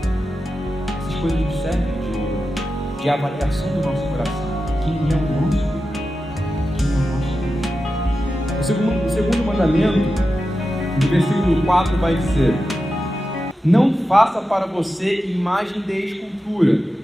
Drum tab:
CC |----------------|----------------|x---------------|----------------|
HH |x-x-x-x-x-x-x-x-|x-x-x-x-x-x-x-x-|x---x---x---x---|x---x---x---x---|
TB |----------------|----------------|----x-------x---|----x-------x---|
SD |----o-------o---|----o-------o---|----o-------o---|----o-------o---|
T2 |----------------|--------------o-|----------------|----------------|
FT |----------------|---------------o|----------------|----------------|
BD |o-----o-o-------|o-----o-o-o-----|o-----o---------|o-----o-o-o-----|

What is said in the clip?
Essas coisas nos servem de, de avaliação do nosso coração. Quem é o nosso Deus? Quem é o nosso Deus? O segundo, o segundo mandamento no versículo 4 vai dizer: Não faça para você imagem de escultura,